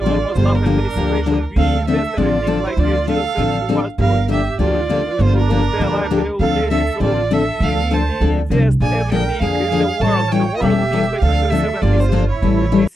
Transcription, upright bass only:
0, 0, Header, 1, 2, 480
1, 0, Start_track
1, 0, Key_signature, -1, "minor"
1, 0, Tempo, 301659
1, 570, Time_signature, 4, 2, 24, 8
1, 20487, End_track
2, 0, Start_track
2, 0, Title_t, "Upright bass"
2, 0, Program_c, 0, 32
2, 0, Note_on_c, 0, 33, 67
2, 369, Note_off_c, 0, 33, 0
2, 566, Note_on_c, 0, 31, 96
2, 1336, Note_off_c, 0, 31, 0
2, 1523, Note_on_c, 0, 38, 65
2, 2296, Note_off_c, 0, 38, 0
2, 2482, Note_on_c, 0, 38, 94
2, 3256, Note_off_c, 0, 38, 0
2, 3460, Note_on_c, 0, 33, 69
2, 4227, Note_off_c, 0, 33, 0
2, 4405, Note_on_c, 0, 38, 83
2, 5179, Note_off_c, 0, 38, 0
2, 5365, Note_on_c, 0, 33, 61
2, 6139, Note_off_c, 0, 33, 0
2, 6336, Note_on_c, 0, 31, 96
2, 7107, Note_off_c, 0, 31, 0
2, 7297, Note_on_c, 0, 38, 62
2, 8068, Note_off_c, 0, 38, 0
2, 8259, Note_on_c, 0, 31, 96
2, 9029, Note_off_c, 0, 31, 0
2, 9218, Note_on_c, 0, 38, 69
2, 9988, Note_off_c, 0, 38, 0
2, 10173, Note_on_c, 0, 38, 87
2, 10945, Note_off_c, 0, 38, 0
2, 11141, Note_on_c, 0, 33, 73
2, 11910, Note_off_c, 0, 33, 0
2, 12098, Note_on_c, 0, 38, 95
2, 12867, Note_off_c, 0, 38, 0
2, 13055, Note_on_c, 0, 38, 67
2, 13465, Note_off_c, 0, 38, 0
2, 13530, Note_on_c, 0, 36, 78
2, 13942, Note_off_c, 0, 36, 0
2, 14005, Note_on_c, 0, 34, 87
2, 14779, Note_off_c, 0, 34, 0
2, 14968, Note_on_c, 0, 41, 64
2, 15739, Note_off_c, 0, 41, 0
2, 15912, Note_on_c, 0, 33, 81
2, 16689, Note_off_c, 0, 33, 0
2, 16888, Note_on_c, 0, 28, 71
2, 17658, Note_off_c, 0, 28, 0
2, 17849, Note_on_c, 0, 38, 90
2, 18618, Note_off_c, 0, 38, 0
2, 18806, Note_on_c, 0, 31, 80
2, 19576, Note_off_c, 0, 31, 0
2, 19763, Note_on_c, 0, 33, 81
2, 20487, Note_off_c, 0, 33, 0
2, 20487, End_track
0, 0, End_of_file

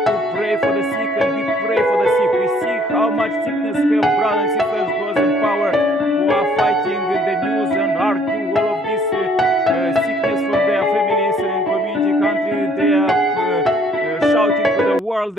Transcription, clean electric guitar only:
0, 0, Header, 1, 2, 480
1, 0, Start_track
1, 0, Tempo, 566038
1, 1498, Time_signature, 4, 2, 24, 8
1, 12712, End_track
2, 0, Start_track
2, 0, Title_t, "Clean electric guitar"
2, 0, Program_c, 0, 27
2, 53, Note_on_c, 0, 66, 73
2, 291, Note_off_c, 0, 66, 0
2, 295, Note_on_c, 0, 64, 61
2, 533, Note_on_c, 0, 61, 74
2, 536, Note_off_c, 0, 64, 0
2, 775, Note_off_c, 0, 61, 0
2, 775, Note_on_c, 0, 64, 67
2, 1012, Note_on_c, 0, 61, 63
2, 1017, Note_off_c, 0, 64, 0
2, 1253, Note_on_c, 0, 64, 73
2, 1255, Note_off_c, 0, 61, 0
2, 1491, Note_off_c, 0, 64, 0
2, 1494, Note_on_c, 0, 68, 77
2, 1733, Note_off_c, 0, 68, 0
2, 1736, Note_on_c, 0, 69, 67
2, 1971, Note_off_c, 0, 69, 0
2, 1974, Note_on_c, 0, 66, 70
2, 2213, Note_off_c, 0, 66, 0
2, 2217, Note_on_c, 0, 64, 60
2, 2456, Note_on_c, 0, 62, 75
2, 2457, Note_off_c, 0, 64, 0
2, 2695, Note_on_c, 0, 64, 73
2, 2697, Note_off_c, 0, 62, 0
2, 2936, Note_off_c, 0, 64, 0
2, 2938, Note_on_c, 0, 61, 67
2, 3170, Note_off_c, 0, 61, 0
2, 3174, Note_on_c, 0, 62, 73
2, 3416, Note_off_c, 0, 62, 0
2, 3416, Note_on_c, 0, 68, 88
2, 3647, Note_off_c, 0, 68, 0
2, 3650, Note_on_c, 0, 69, 69
2, 3889, Note_off_c, 0, 69, 0
2, 3893, Note_on_c, 0, 66, 72
2, 4130, Note_off_c, 0, 66, 0
2, 4133, Note_on_c, 0, 64, 65
2, 4372, Note_on_c, 0, 62, 76
2, 4376, Note_off_c, 0, 64, 0
2, 4607, Note_on_c, 0, 64, 76
2, 4615, Note_off_c, 0, 62, 0
2, 4849, Note_on_c, 0, 61, 67
2, 4853, Note_off_c, 0, 64, 0
2, 5084, Note_off_c, 0, 61, 0
2, 5088, Note_on_c, 0, 62, 72
2, 5329, Note_on_c, 0, 68, 82
2, 5333, Note_off_c, 0, 62, 0
2, 5561, Note_off_c, 0, 68, 0
2, 5565, Note_on_c, 0, 69, 66
2, 5805, Note_off_c, 0, 69, 0
2, 5809, Note_on_c, 0, 66, 70
2, 6050, Note_off_c, 0, 66, 0
2, 6054, Note_on_c, 0, 64, 62
2, 6294, Note_on_c, 0, 61, 80
2, 6296, Note_off_c, 0, 64, 0
2, 6535, Note_on_c, 0, 64, 71
2, 6536, Note_off_c, 0, 61, 0
2, 6772, Note_on_c, 0, 61, 68
2, 6777, Note_off_c, 0, 64, 0
2, 7015, Note_off_c, 0, 61, 0
2, 7016, Note_on_c, 0, 64, 68
2, 7250, Note_off_c, 0, 64, 0
2, 7254, Note_on_c, 0, 68, 77
2, 7495, Note_off_c, 0, 68, 0
2, 7498, Note_on_c, 0, 69, 63
2, 7732, Note_off_c, 0, 69, 0
2, 7736, Note_on_c, 0, 66, 74
2, 7976, Note_off_c, 0, 66, 0
2, 7980, Note_on_c, 0, 64, 63
2, 8219, Note_off_c, 0, 64, 0
2, 8220, Note_on_c, 0, 61, 76
2, 8456, Note_on_c, 0, 64, 70
2, 8459, Note_off_c, 0, 61, 0
2, 8697, Note_off_c, 0, 64, 0
2, 8699, Note_on_c, 0, 61, 66
2, 8938, Note_off_c, 0, 61, 0
2, 8939, Note_on_c, 0, 64, 69
2, 9167, Note_off_c, 0, 64, 0
2, 9170, Note_on_c, 0, 68, 83
2, 9407, Note_off_c, 0, 68, 0
2, 9411, Note_on_c, 0, 69, 68
2, 9648, Note_off_c, 0, 69, 0
2, 9651, Note_on_c, 0, 66, 69
2, 9887, Note_off_c, 0, 66, 0
2, 9890, Note_on_c, 0, 64, 60
2, 10131, Note_on_c, 0, 62, 75
2, 10134, Note_off_c, 0, 64, 0
2, 10374, Note_off_c, 0, 62, 0
2, 10374, Note_on_c, 0, 64, 71
2, 10610, Note_on_c, 0, 61, 67
2, 10616, Note_off_c, 0, 64, 0
2, 10845, Note_off_c, 0, 61, 0
2, 10848, Note_on_c, 0, 62, 75
2, 11090, Note_on_c, 0, 68, 85
2, 11093, Note_off_c, 0, 62, 0
2, 11330, Note_off_c, 0, 68, 0
2, 11333, Note_on_c, 0, 69, 67
2, 11573, Note_off_c, 0, 69, 0
2, 11577, Note_on_c, 0, 66, 70
2, 11811, Note_off_c, 0, 66, 0
2, 11814, Note_on_c, 0, 64, 63
2, 12052, Note_on_c, 0, 62, 83
2, 12056, Note_off_c, 0, 64, 0
2, 12292, Note_on_c, 0, 64, 70
2, 12295, Note_off_c, 0, 62, 0
2, 12534, Note_on_c, 0, 61, 69
2, 12535, Note_off_c, 0, 64, 0
2, 12712, Note_off_c, 0, 61, 0
2, 12712, End_track
0, 0, End_of_file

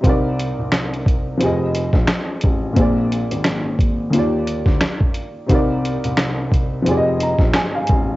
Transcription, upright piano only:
0, 0, Header, 1, 2, 480
1, 0, Start_track
1, 0, Tempo, 681818
1, 28, Time_signature, 4, 2, 24, 8
1, 5745, End_track
2, 0, Start_track
2, 0, Title_t, "Upright piano"
2, 0, Program_c, 0, 0
2, 0, Control_c, 0, 64, 127
2, 5, Note_on_c, 0, 48, 70
2, 21, Note_on_c, 0, 60, 69
2, 36, Note_on_c, 0, 63, 67
2, 39, Control_c, 0, 64, 0
2, 49, Note_on_c, 0, 70, 59
2, 64, Note_on_c, 0, 74, 78
2, 179, Control_c, 0, 64, 127
2, 957, Note_off_c, 0, 48, 0
2, 965, Note_off_c, 0, 60, 0
2, 967, Note_on_c, 0, 53, 71
2, 973, Note_off_c, 0, 63, 0
2, 980, Note_off_c, 0, 70, 0
2, 981, Note_on_c, 0, 60, 70
2, 987, Note_off_c, 0, 74, 0
2, 996, Control_c, 0, 64, 0
2, 997, Note_on_c, 0, 67, 69
2, 1011, Note_on_c, 0, 68, 60
2, 1026, Note_on_c, 0, 75, 80
2, 1133, Control_c, 0, 64, 127
2, 1918, Note_off_c, 0, 53, 0
2, 1920, Note_on_c, 0, 46, 70
2, 1925, Note_off_c, 0, 60, 0
2, 1933, Note_off_c, 0, 67, 0
2, 1936, Note_on_c, 0, 58, 64
2, 1941, Note_off_c, 0, 68, 0
2, 1948, Note_off_c, 0, 75, 0
2, 1950, Note_on_c, 0, 60, 65
2, 1959, Control_c, 0, 64, 0
2, 1964, Note_on_c, 0, 68, 61
2, 1979, Note_on_c, 0, 74, 76
2, 2059, Control_c, 0, 64, 127
2, 2875, Note_off_c, 0, 46, 0
2, 2882, Note_off_c, 0, 58, 0
2, 2889, Note_on_c, 0, 51, 65
2, 2890, Note_off_c, 0, 60, 0
2, 2897, Note_off_c, 0, 68, 0
2, 2902, Note_on_c, 0, 58, 66
2, 2905, Note_off_c, 0, 74, 0
2, 2917, Note_on_c, 0, 65, 66
2, 2918, Control_c, 0, 64, 0
2, 2933, Note_on_c, 0, 67, 72
2, 2946, Note_on_c, 0, 74, 75
2, 3057, Control_c, 0, 64, 127
2, 3839, Note_off_c, 0, 51, 0
2, 3845, Note_on_c, 0, 48, 67
2, 3846, Note_off_c, 0, 58, 0
2, 3854, Note_off_c, 0, 65, 0
2, 3859, Note_on_c, 0, 60, 68
2, 3861, Note_off_c, 0, 67, 0
2, 3868, Note_off_c, 0, 74, 0
2, 3873, Note_on_c, 0, 63, 67
2, 3876, Control_c, 0, 64, 0
2, 3888, Note_on_c, 0, 70, 62
2, 3902, Note_on_c, 0, 74, 76
2, 3991, Control_c, 0, 64, 127
2, 4797, Note_off_c, 0, 48, 0
2, 4802, Note_on_c, 0, 53, 74
2, 4804, Note_off_c, 0, 60, 0
2, 4811, Note_off_c, 0, 63, 0
2, 4816, Note_on_c, 0, 60, 65
2, 4819, Note_off_c, 0, 70, 0
2, 4826, Note_off_c, 0, 74, 0
2, 4832, Note_on_c, 0, 67, 64
2, 4837, Control_c, 0, 64, 0
2, 4845, Note_on_c, 0, 68, 68
2, 4861, Note_on_c, 0, 74, 66
2, 4897, Note_off_c, 0, 74, 0
2, 4906, Note_on_c, 0, 75, 88
2, 4943, Control_c, 0, 64, 127
2, 5088, Note_on_c, 0, 82, 69
2, 5302, Note_off_c, 0, 82, 0
2, 5319, Note_on_c, 0, 80, 70
2, 5442, Note_off_c, 0, 80, 0
2, 5456, Note_on_c, 0, 77, 72
2, 5745, Note_off_c, 0, 53, 0
2, 5745, Note_off_c, 0, 60, 0
2, 5745, Note_off_c, 0, 67, 0
2, 5745, Note_off_c, 0, 68, 0
2, 5745, Note_off_c, 0, 75, 0
2, 5745, Note_off_c, 0, 77, 0
2, 5745, End_track
0, 0, End_of_file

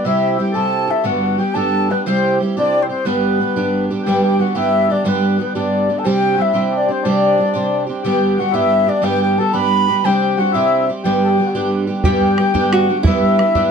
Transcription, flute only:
0, 0, Header, 1, 2, 480
1, 0, Start_track
1, 0, Key_signature, 1, "major"
1, 0, Tempo, 333333
1, 73, Time_signature, 6, 3, 24, 8
1, 19734, End_track
2, 0, Start_track
2, 0, Title_t, "Flute"
2, 0, Program_c, 0, 73
2, 76, Note_on_c, 0, 76, 104
2, 568, Note_off_c, 0, 76, 0
2, 580, Note_on_c, 0, 79, 88
2, 782, Note_on_c, 0, 81, 108
2, 804, Note_off_c, 0, 79, 0
2, 1298, Note_on_c, 0, 76, 97
2, 1319, Note_off_c, 0, 81, 0
2, 1507, Note_on_c, 0, 78, 89
2, 1529, Note_off_c, 0, 76, 0
2, 1990, Note_on_c, 0, 79, 92
2, 2012, Note_off_c, 0, 78, 0
2, 2212, Note_on_c, 0, 81, 119
2, 2234, Note_off_c, 0, 79, 0
2, 2746, Note_on_c, 0, 71, 96
2, 2768, Note_off_c, 0, 81, 0
2, 2937, Note_off_c, 0, 71, 0
2, 2946, Note_on_c, 0, 72, 102
2, 3412, Note_off_c, 0, 72, 0
2, 3702, Note_on_c, 0, 74, 109
2, 4061, Note_on_c, 0, 72, 73
2, 4082, Note_off_c, 0, 74, 0
2, 4153, Note_off_c, 0, 72, 0
2, 4162, Note_on_c, 0, 72, 74
2, 4397, Note_on_c, 0, 71, 86
2, 4418, Note_off_c, 0, 72, 0
2, 5611, Note_off_c, 0, 71, 0
2, 5846, Note_on_c, 0, 79, 89
2, 6088, Note_off_c, 0, 79, 0
2, 6112, Note_on_c, 0, 79, 70
2, 6337, Note_on_c, 0, 78, 76
2, 6359, Note_off_c, 0, 79, 0
2, 6540, Note_on_c, 0, 76, 101
2, 6562, Note_off_c, 0, 78, 0
2, 7072, Note_on_c, 0, 74, 85
2, 7094, Note_off_c, 0, 76, 0
2, 7310, Note_on_c, 0, 71, 74
2, 7331, Note_off_c, 0, 74, 0
2, 7784, Note_off_c, 0, 71, 0
2, 7792, Note_on_c, 0, 71, 67
2, 7994, Note_off_c, 0, 71, 0
2, 8019, Note_on_c, 0, 74, 89
2, 8614, Note_on_c, 0, 81, 62
2, 8636, Note_off_c, 0, 74, 0
2, 8732, Note_on_c, 0, 79, 104
2, 8754, Note_off_c, 0, 81, 0
2, 9232, Note_on_c, 0, 76, 91
2, 9254, Note_off_c, 0, 79, 0
2, 9736, Note_on_c, 0, 74, 82
2, 9757, Note_off_c, 0, 76, 0
2, 9957, Note_on_c, 0, 72, 85
2, 9978, Note_off_c, 0, 74, 0
2, 10191, Note_on_c, 0, 74, 102
2, 10213, Note_off_c, 0, 72, 0
2, 11193, Note_off_c, 0, 74, 0
2, 11584, Note_on_c, 0, 79, 103
2, 12068, Note_on_c, 0, 78, 94
2, 12089, Note_off_c, 0, 79, 0
2, 12302, Note_on_c, 0, 76, 107
2, 12323, Note_off_c, 0, 78, 0
2, 12796, Note_on_c, 0, 74, 91
2, 12817, Note_off_c, 0, 76, 0
2, 13017, Note_on_c, 0, 79, 107
2, 13038, Note_off_c, 0, 74, 0
2, 13272, Note_off_c, 0, 79, 0
2, 13281, Note_on_c, 0, 79, 88
2, 13504, Note_on_c, 0, 81, 98
2, 13526, Note_off_c, 0, 79, 0
2, 13720, Note_on_c, 0, 83, 127
2, 13742, Note_off_c, 0, 81, 0
2, 14464, Note_on_c, 0, 79, 104
2, 14486, Note_off_c, 0, 83, 0
2, 14956, Note_on_c, 0, 78, 91
2, 14977, Note_off_c, 0, 79, 0
2, 15187, Note_on_c, 0, 76, 108
2, 15208, Note_off_c, 0, 78, 0
2, 15674, Note_off_c, 0, 76, 0
2, 15903, Note_on_c, 0, 79, 89
2, 16827, Note_off_c, 0, 79, 0
2, 17336, Note_on_c, 0, 79, 85
2, 18320, Note_on_c, 0, 78, 92
2, 18341, Note_off_c, 0, 79, 0
2, 18672, Note_off_c, 0, 78, 0
2, 18672, Note_on_c, 0, 78, 65
2, 18771, Note_on_c, 0, 76, 99
2, 18792, Note_off_c, 0, 78, 0
2, 19734, Note_off_c, 0, 76, 0
2, 19734, End_track
0, 0, End_of_file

